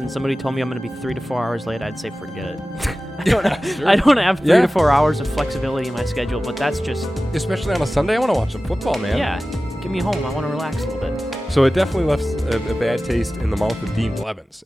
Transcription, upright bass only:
X:1
M:4/4
L:1/16
Q:"Swing 16ths" 1/4=101
K:Am
V:1 name="Upright bass" clef=bass
z16 | z16 | A,,,3 A,,, z A,,, z2 A,,, z A,,, z2 E,,3 | A,,,3 A,,, z A,,, z2 A,,, z A,,, z2 E,,3 |
_B,,,3 B,,, z B,,, z2 B,,, z B,,, z2 F,,3 | D,,3 D,, z D,, z2 D,, z D,, z2 A,,,3 |]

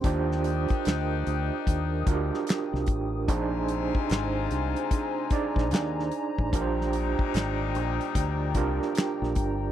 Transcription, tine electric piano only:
X:1
M:4/4
L:1/8
Q:"Swing 16ths" 1/4=74
K:Eb
V:1 name="Tine electric piano"
[DFGc]3 z2 [DF_G=GB]2 z | [DEAc]3 z2 [DEAd]2 z | [DFGBc]3 z2 [DFGB]2 z |]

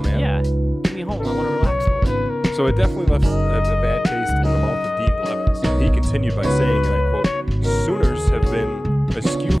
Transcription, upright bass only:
X:1
M:4/4
L:1/16
Q:"Swing 16ths" 1/4=75
K:C#mix
V:1 name="Upright bass" clef=bass
C,,4 z G,,,2 z B,,,2 G,,, z2 G,,, z C,, | F,,,4 z C,,2 z4 z B,,,2 G,,,2 | C,,4 z G,,,2 z D,,2 B,,, z C,, A,,, z C,, |]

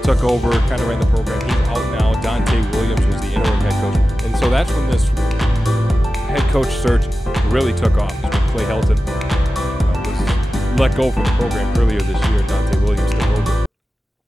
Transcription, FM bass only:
X:1
M:4/4
L:1/16
Q:"Swing 16ths" 1/4=123
K:C
V:1 name="FM bass" clef=bass
C,,3 C,,3 C,,4 C,,2 C,,2 C,,2 | G,,,3 G,,,3 G,,,2 G,,,3 G,,,2 G,,3 | A,,,3 A,,,3 A,,,4 A,,,2 A,,2 A,,2 | F,,,3 F,,,3 F,,,2 F,,,3 F,,,2 F,,3 |
C,,3 C,,3 C,,4 C,,2 C,,2 C,,2 | G,,,3 G,,,3 G,,,2 G,,,3 G,,,2 G,,,3 | A,,,3 A,,,3 A,,,4 A,,,2 A,,2 A,,,2 |]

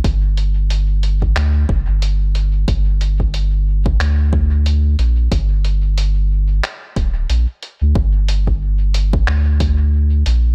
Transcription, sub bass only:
X:1
M:4/4
L:1/16
Q:"Swing 16ths" 1/4=91
K:Gm
V:1 name="Sub bass" clef=bass
G,,,8 D,,2 F,,, G,,,4- G,,, | G,,,8 D,,6 B,,,2 | G,,,8 z2 D,,,2 B,,, z2 D,, | G,,,8 D,,6 B,,,2 |]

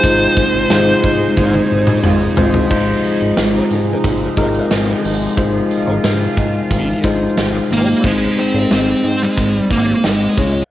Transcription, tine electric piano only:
X:1
M:4/4
L:1/16
Q:1/4=90
K:Ab
V:1 name="Tine electric piano"
[A,EFc]3 z [A,EFc]6 z4 [A,EFc]2 | [A,EFc]6 z4 [A,EFB]4 z2 | [A,EFc]6 z4 [A,EFc]4 z2 | [A,CEc]2 [A,CEc]6 z6 [A,D_F=Fd]2 |]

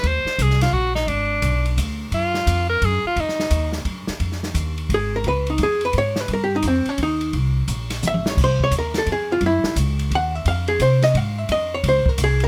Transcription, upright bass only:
X:1
M:3/4
L:1/8
Q:"Swing" 1/4=173
K:Ebdor
V:1 name="Upright bass" clef=bass
E,, z C,,2 B,,,2 | A,,,2 _C,,2 =D,,2 | G,,2 F,,2 G,, z | F,,2 E,,2 G,, z |
[K:Fm] F,,2 E,,2 A,,,2 | D,,2 F,,2 A,,2 | G,,2 F,, z E,,2 | C,,2 B,,,2 A,,,2 |
C,,2 E,,2 F,,2 | _G,, z D,,2 E,,2 | F,,2 C,2 A,,2 | F,,2 D,, z C,,2 |]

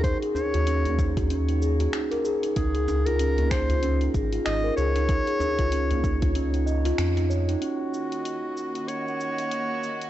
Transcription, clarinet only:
X:1
M:4/4
L:1/16
Q:"Swing 16ths" 1/4=95
K:Ebdor
V:1 name="Clarinet"
c2 d6 z8 | A3 B3 c4 z2 e2 d2- | d8- d2 z6 | G8 d8 |]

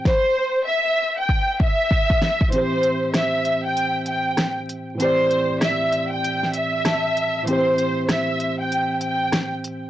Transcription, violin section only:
X:1
M:4/4
L:1/16
Q:"Swing 16ths" 1/4=97
K:Am
V:1 name="Violin section"
c4 e3 g3 e6 | c4 e3 g3 g3 z3 | c4 e3 g3 e6 | c4 e3 g3 g3 z3 |]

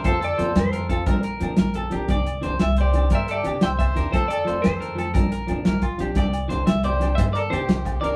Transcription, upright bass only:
X:1
M:12/8
L:1/8
Q:3/8=118
K:Cmix
V:1 name="Upright bass" clef=bass
F,,2 F,, F,,3 B,,,2 B,, B,,,2 B,,, | C,,2 C,, C,,3 G,,2 C, C,,2 E,, | F,,2 F,, F,,3 B,,,2 B,, B,,,2 B,,, | C,,2 C,, C,,3 G,,2 C, C,,2 C,, |]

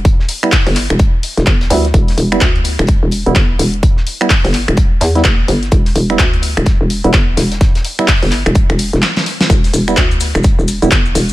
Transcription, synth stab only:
X:1
M:4/4
L:1/16
Q:"Swing 16ths" 1/4=127
K:Em
V:1 name="Synth stab"
z3 [G,B,E] z8 z2 [G,B,E] z | z3 [G,B,E] z6 z [G,B,E] z4 | z3 [G,B,E] z6 z [G,B,E] z4 | z3 [G,B,E] z6 z [G,B,E] z4 |
z3 [G,B,E] z12 | z3 [G,B,E] z6 z [G,B,E] z4 |]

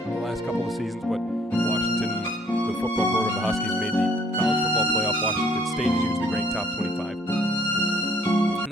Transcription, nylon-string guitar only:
X:1
M:3/4
L:1/8
Q:1/4=124
K:Bbm
V:1 name="Nylon-string guitar"
[B,,F,B,DF]2 [F,B,DF]2 [F,B,DF] [B,DF] | [B,,F,B,DF]2 [F,B,DF]2 [F,B,DF] [B,DF] | [B,,G,B,DG]2 [G,B,DG] [B,DG] [G,B,DG]2 | [E,B,EG]2 [E,B,EG]2 [E,B,EG]2 |
[F,,C,F,B,CF]2 [F,B,CF]2 [F,=A,CF]2 | [D,F,A,DF]2 [F,A,DF] [A,DF] [F,A,DF] [A,DF] |]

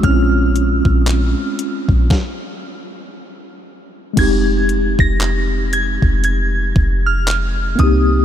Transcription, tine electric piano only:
X:1
M:4/4
L:1/8
Q:"Swing 16ths" 1/4=58
K:Fm
V:1 name="Tine electric piano"
[A,CD=EF]4 z4 | [A,CEG]6- [A,CEG] [B,CEG] |]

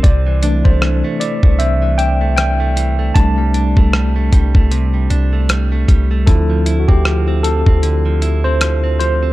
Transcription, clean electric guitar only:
X:1
M:4/4
L:1/16
Q:"Swing 16ths" 1/4=77
K:C
V:1 name="Clean electric guitar" clef=bass
C, E, D A, E, A, E, A, C, E, D A, E, A, E, A, | C, G, D A, G, A, G, A, C, G, D A, G, A, G, A, | D, F, E C F, C F, C D, F, E C F, C F, C |]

